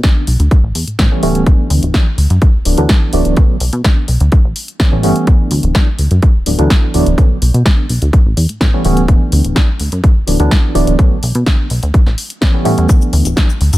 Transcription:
0.03 D3 F#3 A3 B3 D4, kick, snare, closed hi-hat
0.27 B1, open hi-hat
0.40 D2, closed hi-hat
0.51 kick, closed hi-hat
0.64 A1
0.75 E2, open hi-hat
0.87 A2, closed hi-hat
0.99 A2 E3 G3 A3 B3 C#4, kick, snare, closed hi-hat
1.11 E3 G3 A3 B3 C#4
1.23 D1 E3 G3 A3 B3 C#4, open hi-hat
1.35 closed hi-hat
1.46 E3, kick, closed hi-hat
1.70 D2, open hi-hat
1.83 D1, closed hi-hat
1.94 E3 F#3 A3 B3 D4, kick, snare, closed hi-hat
2.18 D2, open hi-hat
2.30 F#2, closed hi-hat
2.42 kick, closed hi-hat
2.54 D1
2.65 D1 E3 F#3 A3 B3 D4, open hi-hat
2.78 D2 E3 F#3 A3 B3 D4, closed hi-hat
2.89 kick, snare, closed hi-hat
3.13 D1 E3 F#3 A3 B3 D4, open hi-hat
3.25 D1, closed hi-hat
3.37 D3 F#3 A3 B3 C#4, kick, closed hi-hat
3.49 B1
3.60 B1, open hi-hat
3.73 B2, closed hi-hat
3.84 D3 F#3 A3 B3 D4, kick, snare, closed hi-hat
4.08 B1, open hi-hat
4.20 D2, closed hi-hat
4.32 kick, closed hi-hat
4.44 A1
4.56 open hi-hat
4.68 closed hi-hat
4.79 E3 G3 A3 B3 C#4, kick, snare, closed hi-hat
4.92 A1 E3 G3 A3 B3 C#4
5.03 G1 E3 G3 A3 B3 C#4, open hi-hat
5.16 closed hi-hat
5.27 kick, closed hi-hat
5.51 D2, open hi-hat
5.63 D1, closed hi-hat
5.75 E3 F#3 A3 B3 D4, kick, snare, closed hi-hat
5.99 D2, open hi-hat
6.11 F#2, closed hi-hat
6.22 kick, closed hi-hat
6.35 D1
6.46 D1 E3 F#3 A3 B3 D4, open hi-hat
6.58 D2 E3 F#3 A3 B3 D4, closed hi-hat
6.70 kick, snare, closed hi-hat
6.94 D1 E3 F#3 A3 B3 D4, open hi-hat
7.06 D1, closed hi-hat
7.18 D3 F#3 A3 B3 C#4, kick, closed hi-hat
7.31 B1
7.42 B1, open hi-hat
7.54 B2, closed hi-hat
7.65 D3 F#3 A3 B3 D4, kick, snare, closed hi-hat
7.89 B1, open hi-hat
8.02 D2, closed hi-hat
8.13 kick, closed hi-hat
8.26 A1
8.37 E2, open hi-hat
8.49 closed hi-hat
8.61 A2 E3 G3 A3 B3 C#4, kick, snare, closed hi-hat
8.73 E3 G3 A3 B3 C#4
8.85 D1 E3 G3 A3 B3 C#4, open hi-hat
8.97 closed hi-hat
9.08 E3 A3, kick, closed hi-hat
9.32 D2, open hi-hat
9.45 D1, closed hi-hat
9.55 E3 F#3 A3 B3 D4, kick, snare, closed hi-hat
9.80 D2, open hi-hat
9.92 F#2, closed hi-hat
10.04 kick, closed hi-hat
10.16 D1
10.27 D1 E3 F#3 A3 B3 D4, open hi-hat
10.39 D2 E3 F#3 A3 B3 D4, closed hi-hat
10.51 kick, snare, closed hi-hat
10.75 D1 E3 F#3 A3 B3 D4, open hi-hat
10.87 D1, closed hi-hat
10.99 F#3 A3 B3 C#4, kick, closed hi-hat
11.11 B1
11.23 B1, open hi-hat
11.35 B2, closed hi-hat
11.46 D3 F#3 A3 B3 D4, kick, snare, closed hi-hat
11.70 B1, open hi-hat
11.83 D2, closed hi-hat
11.94 kick, closed hi-hat
12.06 A1, snare
12.18 open hi-hat
12.30 closed hi-hat
12.41 E3 G3 A3 B3 C#4, kick, snare, closed hi-hat
12.53 E3 G3 A3 B3 C#4
12.64 A2 E3 G3 A3 B3 C#4, open hi-hat
12.78 E2, closed hi-hat
12.88 E3 F#3 A3, kick, closed hi-hat, cabasa
13.02 cabasa
13.13 D2, open hi-hat
13.25 D1, closed hi-hat, cabasa
13.36 E3 F#3 A3 B3 D4, kick, snare, closed hi-hat, cabasa
13.50 cabasa
13.61 D2, open hi-hat
13.73 F#2, closed hi-hat, cabasa

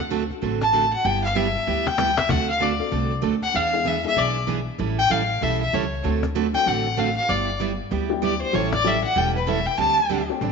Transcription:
Already playing: D2
0.10 D3 A3 C4 F#4 A4, cajon slap
0.31 cajon slap
0.42 A1 D3 A3 C4 F#4 A4, cajon slap
0.61 A5, cajon slap
0.73 D3 A3 C4 F#4 A4, cajon slap
0.93 F#5, cajon slap
1.04 G1 G3 B3 E4 G4 G5, cajon slap
1.24 F5
1.35 G3 B3 E4 G4 E5, cajon slap
1.56 cajon slap
1.67 D2 G3 B3 E4 G4
1.87 G5, cajon slap
1.98 G3 B3 E4 G4, cajon slap
2.17 E5, cajon slap
2.29 D2 D3 A3 C4 F#4 A4 F#5, cajon bass
2.49 F5
2.60 D3 A3 C4 F#4 A4 D5, cajon slap
2.79 A3 C4 D4 F#4 A4, cajon slap
2.92 C2 D3 A3 C4 F#4 A4, cajon slap
3.22 D2 D3 A3 C4 F#4 A4, cajon slap
3.42 F#5, cajon slap
3.54 E2 E3 B3 D4 G#4 F5, cajon slap
3.73 G#3 B3 D4 E4 G#4
3.85 E3 B3 D4 G#4 E5, cajon slap
4.04 G#3 B3 D4 E4 G#4 E5, cajon slap
4.16 B1 E3 B3 D4 G#4 D5, cajon slap
4.47 E3 B3 D4 G#4, cajon slap
4.78 A1 E3 G3 C#4 E4 A4, cajon slap
4.99 G5
5.10 A1 E3 G3 C#4 E4 A4 F5, cajon slap
5.41 B1 E3 G3 C#4 E4 A4 E5, cajon slap
5.61 E5
5.73 C#2 E3 G3 C#4 E4 A4 C#5, cajon slap
6.04 D2 D3 A3 C4 F#4 A4, cajon slap
6.23 cajon slap
6.35 D3 A3 C4 F#4 A4, cajon slap
6.53 F#3 A3 C4 D4 F#4 G5, cajon slap
6.66 A1 D3 A3 C4 F#4 A4 F#5, cajon slap
6.97 D3 A3 C4 F#4 A4 F5, cajon slap
7.17 F5
7.28 G1 G3 B3 E4 G4 D5, cajon slap
7.60 G3 B3 E4 G4, cajon slap
7.91 D2 G3 B3 E4 G4, cajon slap
8.09 G3 B3 D4 E4 G4
8.22 G3 B3 E4 G4 D5, cajon slap
8.41 C5
8.52 A1 E3 G3 A3 C#4 E4 G4 A4 C#5, cajon slap
8.73 D5, cajon slap
8.83 E3 G3 A3 C#4 E4 G4 A4 E5, cajon slap
9.04 F#5, cajon slap
9.15 E1 E3 G3 C#4 E4 A4 G5, cajon slap
9.36 B4
9.47 E3 G3 C#4 E4 A4 E5, cajon slap
9.67 G5, cajon slap
9.78 D2 D3 G3 C4 D4 G4 A5, cajon slap
10.09 D3 G3 C4 D4 G4, cajon slap
10.29 G3 A3 C4 D4 G4
10.41 A1 D3 G3 C4 D4 G4, cajon slap

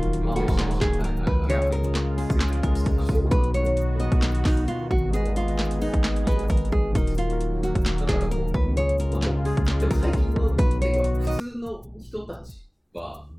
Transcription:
Already playing: D#1 D#3 F#3 A#3 D#4 F4 F#4 A#4, impact
0.00 D#3 D#4 F#4, closed hi-hat
0.05 A#4
0.13 closed hi-hat
0.33 D#3 D#4 F#4, closed hi-hat
0.39 A#4
0.48 D#1, kick, closed hi-hat
0.59 snare, clap, closed hi-hat
0.71 closed hi-hat
0.81 D#1 G#4, kick, snare, clap, closed hi-hat
0.93 closed hi-hat
1.04 C#1 A#4, closed hi-hat
1.16 D#1
1.27 C#2 B4, kick
1.47 C#3 G#3 C#4 F4 C#5, closed hi-hat
1.52 G#4
1.62 closed hi-hat
1.72 A#4, closed hi-hat
1.82 C#3 C#4 F4, closed hi-hat
1.87 G#4
1.95 snare, clap, closed hi-hat
2.15 C#3 C#4 F4 G#4, open hi-hat
2.21 G#4
2.30 C#2, kick, closed hi-hat
2.40 snare, clap, closed hi-hat
2.53 closed hi-hat
2.61 C#2 C#3 C#4 F4 A#4, kick, closed hi-hat
2.66 G#4
2.75 closed hi-hat
2.86 C#2, kick, closed hi-hat
3.09 C#2, kick
3.29 B1 B2 D#3 B3 D#4 F#4 B4, kick, closed hi-hat
3.34 F#4
3.44 closed hi-hat
3.54 C#5, closed hi-hat
3.64 B2 B3 D#4, closed hi-hat
3.69 F#4
3.77 closed hi-hat
3.97 B2 B3 D#4 D#5, closed hi-hat
4.03 F#4
4.12 B1, kick, closed hi-hat
4.22 snare, clap, closed hi-hat
4.35 closed hi-hat
4.45 B1 D#4, kick, snare, clap, closed hi-hat
4.57 closed hi-hat
4.68 F4, closed hi-hat
4.91 G#1 F#4, kick
5.11 G#3 B3 G#4 B4, closed hi-hat
5.16 D#5
5.26 closed hi-hat
5.36 F4, closed hi-hat
5.46 G#3 G#4 B4, closed hi-hat
5.51 D#5
5.59 snare, clap, closed hi-hat
5.71 closed hi-hat
5.79 G#3 D#4 G#4 B4, open hi-hat
5.84 D#5
5.94 G#1, kick, closed hi-hat
6.04 snare, clap, closed hi-hat
6.16 closed hi-hat
6.24 G#1 G#3 G#4 B4, kick, closed hi-hat
6.30 D#5
6.39 closed hi-hat
6.50 G#1 A#4, kick, closed hi-hat
6.57 closed hi-hat
6.65 closed hi-hat
6.72 G#1 G#4, kick
6.92 D#1 D#3 F#3 A#3 D#4 F#4, kick, closed hi-hat
6.98 A#4
7.07 closed hi-hat
7.18 F4, closed hi-hat
7.27 D#3 D#4 F#4, closed hi-hat
7.33 A#4
7.41 closed hi-hat
7.61 D#3 D#4 F#4, closed hi-hat
7.66 A#4
7.75 D#1, kick, closed hi-hat
7.86 snare, clap, closed hi-hat
7.98 closed hi-hat
8.08 D#1 G#4, kick, snare, clap, closed hi-hat
8.21 closed hi-hat
8.31 C#1 A#4, closed hi-hat
8.44 D#1
8.54 C#2 B4, kick
8.74 C#3 G#3 C#4 F4 C#5, closed hi-hat
8.80 G#4
8.89 closed hi-hat
9.00 A#4, closed hi-hat
9.09 C#3 C#4 F4, closed hi-hat
9.14 G#4
9.22 snare, clap, closed hi-hat
9.42 C#3 C#4 F4 G#4, open hi-hat
9.48 G#4
9.57 C#2, kick, closed hi-hat
9.68 snare, clap, closed hi-hat
9.80 closed hi-hat
9.88 C#2 C#3 C#4 F4 A#4, kick, closed hi-hat
9.93 G#4
10.03 closed hi-hat
10.13 C#2, kick, closed hi-hat
10.36 C#2, kick
10.56 B1 B2 D#3 B3 D#4 F#4 B4, kick, closed hi-hat
10.62 F#4
10.71 closed hi-hat
10.82 C#5, closed hi-hat
10.91 B2 B3 D#4, closed hi-hat
10.96 F#4
11.04 closed hi-hat
11.24 B2 B3 D#4 D#5, closed hi-hat
11.30 F#4

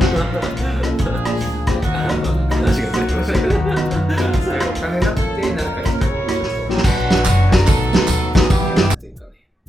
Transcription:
Already playing: A3 C4 F4 C5
0.00 F1 A3 C4 F4 F#4 C5, kick, snare, crash
0.15 A#1 A#2 F3 A#3 C#4 F4 A#4, kick, closed hi-hat
0.42 C#2 A#3 C#4 F4 C#5, cross-stick, closed hi-hat
0.57 C2 F#4, closed hi-hat
0.83 A#3 C#4 F4 A4 D#5, cross-stick, closed hi-hat
0.92 A#3 C#4 F4 A4
0.99 A#1 A#2 F3 G#3 A#3 D4 F4 G#4, kick, closed hi-hat
1.25 A#3 F4 G#4 D5, cross-stick, closed hi-hat
1.41 D2, closed hi-hat
1.67 A#3 F4 G4 G#4 C5, kick, cross-stick, closed hi-hat
1.82 D#2 D#3 F#3 A#3 D#4 F#4 A4, kick, closed hi-hat
1.88 A#4
2.09 C#2 A#3 D#4 F#4 D#5, cross-stick, closed hi-hat
2.24 C2 A#3 F4, closed hi-hat
2.51 A#3 D#4 F#4 D#5, cross-stick, closed hi-hat
2.59 A#3 D#4 F#4 C5
2.67 A#1 A#3 D#4 F#4, kick, closed hi-hat
2.93 A#3 D#4 F#4 F#5, cross-stick, closed hi-hat
3.08 D2, closed hi-hat
3.34 A#3 B3 D#4 F#4 C5, kick, cross-stick, closed hi-hat
3.50 D#2 D#3 F#3 B3 D#4 B4, kick, closed hi-hat
3.76 C#2 B3 D#4 F#4 D#5, cross-stick, closed hi-hat
3.91 F#2, closed hi-hat
4.18 A3 B3 C4 D#4 F4 F#4 D#5, cross-stick, closed hi-hat
4.27 B3 D#4 F#4 F#5
4.33 F2 D#3 A3 C4 D#4 F4 A4, kick, closed hi-hat
4.60 A3 D#4 F4 C5, cross-stick, closed hi-hat
4.75 E2, closed hi-hat
5.01 A3 D#4 F4 C5, kick, cross-stick, closed hi-hat
5.16 F2 F3 A#3 C#4 F4 A4 C#5, kick, closed hi-hat
5.42 D#2 A#3 C#4 F4 C#5, cross-stick, closed hi-hat
5.52 A4
5.58 F2 C#4 F4 A#4, closed hi-hat
5.85 A#3 C#4 F4 A#4, kick, cross-stick, closed hi-hat
5.93 A#3 C#4 F4 A#4 C#5
5.99 F#2 F#3 C#4 E4 A#4 C#5, kick, closed hi-hat
6.27 A#3 E4 F#4 C#5, cross-stick, closed hi-hat
6.42 A#1, snare
6.68 A#3 E4 F#4 G4 A#4 C#5, snare
6.77 snare
6.83 B1 B2 F#3 B3 D4 F#4, kick, crash, tambourine
7.10 A#1 D4 F#4 B4, snare, ride, tambourine
7.25 F#1, clap, ride, tambourine
7.51 D4 F#4 A#4 D5, kick, snare, ride, tambourine
7.66 B1 B2 D#3 F#3 A3 B3 D#4 F#4 A4, kick, clap, ride, tambourine
7.93 D#2 A3 B3 D#4 F#4 B4, snare, ride, tambourine
8.08 D#2, clap, ride, tambourine
8.35 A3 B3 D#4 F#4 G#4 B4, kick, snare, ride, tambourine
8.49 E2 E3 G3 B3 E4 G4, kick, ride, tambourine
8.75 G2 B3 E4 G4, snare, ride, tambourine
8.91 B1, clap, ride, tambourine

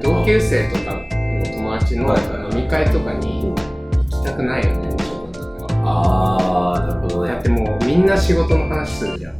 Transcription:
0.04 A1 E3 G3 A3 C4 E4 G4 D7, closed hi-hat
0.39 shaker
0.60 C7
0.75 E7, snare, clap, closed hi-hat
1.11 A1 E3 A3 C4 G4 C7, shaker
1.45 closed hi-hat
1.80 kick, shaker
2.01 G1 E3 A3 C4 G4
2.16 snare, clap, closed hi-hat
2.51 C#2, snare, closed hi-hat, shaker
2.86 D2 D3 A3 C4 D4 F4 A4, kick, closed hi-hat
3.22 shaker
3.57 snare, clap, closed hi-hat
3.92 C2, kick, shaker
4.12 D3 A3 C4 F4
4.27 closed hi-hat
4.63 kick, shaker
4.83 C2
4.98 snare, clap, closed hi-hat
5.34 D3 A3 C4 F4, closed hi-hat, shaker
5.69 A1 E3 G3 A3 C4 E4 G4, closed hi-hat
6.04 kick, closed hi-hat, shaker
6.39 snare, clap, closed hi-hat
6.75 A1 E3 A3 C4 G4, shaker
7.09 closed hi-hat
7.45 kick, shaker
7.65 G1 E3 A3 C4 G4
7.81 snare, clap, closed hi-hat
8.15 C#2, snare, closed hi-hat, shaker
8.49 D2 D3 F3 A3 C4 D4 F4 A4 D5 F5 C6 D7, kick, closed hi-hat
8.86 shaker
9.06 F7

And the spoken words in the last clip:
同級生とかの友達の飲み会とかにうん行きたくないよね、無職の時は。あー、なるほどね。だってもうみんな仕事の話するじゃん。